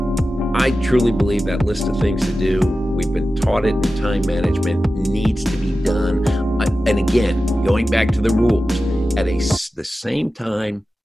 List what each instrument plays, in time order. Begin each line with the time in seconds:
Already playing: 808-style bass D#1, tine electric piano G3 C4 C#4 F4
0.17 808-style bass D#1, kick, closed hi-hat
0.38 tine electric piano G3 C4 C#4 F4
0.59 808-style bass A#1, snare, closed hi-hat
0.90 808-style bass D#1
0.98 tine electric piano G3 C4 C#4 D#4, closed hi-hat
1.20 808-style bass D#1, kick
1.39 closed hi-hat
1.60 808-style bass D#1, kick
1.79 tine electric piano G3 C4 C#4 F4, closed hi-hat
2.01 808-style bass D#1, kick
2.22 snare, closed hi-hat
2.61 808-style bass F1, tine electric piano G#3 C4 D#4 G4, kick, closed hi-hat
3.03 closed hi-hat
3.42 808-style bass F1, kick, closed hi-hat
3.62 tine electric piano G#3 C4 D#4 G4
3.83 snare, closed hi-hat
4.23 closed hi-hat
4.43 808-style bass F2, tine electric piano G#3 C4 D#4 G4, kick
4.63 closed hi-hat
4.84 808-style bass F1, kick
5.05 closed hi-hat
5.25 808-style bass F1, kick
5.46 808-style bass F1, snare, closed hi-hat
5.85 808-style bass G#1, tine electric piano G#3 C4 D#4 G#4, closed hi-hat
6.26 808-style bass A#1, tine electric piano G#3 C4 C#4 F4, kick, closed hi-hat
6.66 808-style bass A#1, kick, closed hi-hat
6.86 tine electric piano G#3 C4 C#4 F4
7.08 snare, closed hi-hat
7.47 tine electric piano G#3 C4 C#4 E4, closed hi-hat
7.57 tine electric piano F4
7.68 808-style bass C#2, kick
7.87 closed hi-hat
8.09 808-style bass A#1, kick
8.28 tine electric piano G#3 C4 C#4 D#4, closed hi-hat
8.38 tine electric piano F4
8.49 808-style bass A#1, kick
8.70 tine electric piano C#4 A#4, snare, closed hi-hat
8.91 tine electric piano C4 G#4
9.11 closed hi-hat
9.31 tine electric piano G#3 F4
9.50 808-style bass A#1, tine electric piano G#3 C4 D4 F4, kick, closed hi-hat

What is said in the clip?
I truly believe that list of things to do, we've been taught it in time management, needs to be done. Uh, and again, going back to the rules, at a the same time